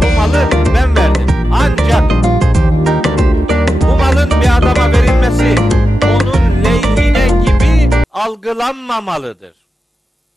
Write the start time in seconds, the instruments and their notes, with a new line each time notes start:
0.02 analog synth bass D#2, grand piano D#3 G3 A#3 D4, analog synth pad G3 A#3 D4 F4 G4, tenor saxophone D4, clean electric guitar G4 C5, kick, crash, low conga, shaker
0.34 tenor saxophone D#4, clean electric guitar G4 A#4, shaker
0.51 analog synth bass D2, grand piano D#3 G3 A#3 D4, tenor saxophone F4, clean electric guitar A#4 D5, finger snap, cross-stick, low bongo, shaker
0.65 clean electric guitar G4 C5, kick, high bongo, shaker
0.96 analog synth bass C2, grand piano D#3 G3 A#3 D4, tenor saxophone D#4, clean electric guitar A#4 D5, finger snap, cross-stick, shaker
1.15 finger snap, cross-stick, low bongo, shaker
1.28 analog synth bass A#1, clean electric guitar G4 A#4, kick, low conga, shaker
1.59 clean electric guitar G#4 C5, low bongo, low conga, shaker
1.78 analog synth bass D2, clean electric guitar A#4 D5, finger snap, cross-stick, shaker
1.91 tenor saxophone D#4, kick, high bongo, low bongo, shaker
2.10 analog synth bass A#1, grand piano D#3 G3 A#3 D4, clean electric guitar C5 D#5
2.23 tenor saxophone F4, high bongo, shaker
2.41 analog synth bass A#1, clean electric guitar G#4 C5, kick, shaker
2.55 analog synth bass D#2, clean electric guitar G4 C5, kick, low conga, shaker
2.86 tenor saxophone D#4, clean electric guitar G4 A#4, shaker
3.04 analog synth bass D2, grand piano D#3 G3 A#3 D4, clean electric guitar A#4 D5, finger snap, cross-stick, low bongo, shaker
3.18 clean electric guitar G4 C5, kick, high bongo, shaker
3.49 analog synth bass D#2, grand piano D#3 G3 A#3 D4, tenor saxophone D4, clean electric guitar A#4 D5, shaker
3.67 finger snap, cross-stick, low bongo, shaker
3.81 analog synth bass D#2, tenor saxophone D#4, kick, low conga, shaker
3.99 clean electric guitar G4 A#4
4.12 finger snap, cross-stick, low bongo, low conga, shaker
4.31 analog synth bass D2, tenor saxophone D#4, clean electric guitar A#4 D5, shaker
4.44 analog synth bass D#2, kick, high bongo, low bongo, shaker
4.62 grand piano D#3 G3 A#3 D4, clean electric guitar C5 D#5
4.76 analog synth bass D2, tenor saxophone D4, finger snap, cross-stick, high bongo, shaker
4.94 clean electric guitar G#4 C5, kick, shaker
5.07 analog synth bass A#1, grand piano F3 G#3 A#3 D4, analog synth pad G#3, tenor saxophone C4, clean electric guitar G#4 C5, kick, low conga, shaker
5.39 tenor saxophone D4, clean electric guitar G4 A#4, shaker
5.57 analog synth bass G#1, grand piano F3 G#3 A#3 D4, tenor saxophone F4, clean electric guitar A#4 D5, finger snap, cross-stick, low bongo, shaker
5.70 clean electric guitar G#4 C5, kick, high bongo, shaker
6.02 analog synth bass G1, grand piano F3 G#3 A#3 D4, tenor saxophone D4, clean electric guitar A#4 D5, finger snap, cross-stick, shaker
6.20 finger snap, cross-stick, low bongo, shaker
6.33 analog synth bass F1, clean electric guitar F4 A#4, kick, low conga, shaker
6.64 clean electric guitar G#4 C5, low bongo, low conga, shaker
6.83 analog synth bass G#1, clean electric guitar A#4 D5, finger snap, cross-stick, shaker
6.97 tenor saxophone D4, kick, high bongo, low bongo, shaker
7.15 analog synth bass F1, grand piano F3 G#3 A#3 D4, clean electric guitar D5 F5
7.29 tenor saxophone F4, high bongo, shaker
7.47 analog synth bass F1, clean electric guitar G#4 C5, kick, shaker
7.60 analog synth bass A#1, clean electric guitar G#4 C5, kick, low conga, shaker
7.92 tenor saxophone D4, clean electric guitar G4 A#4, shaker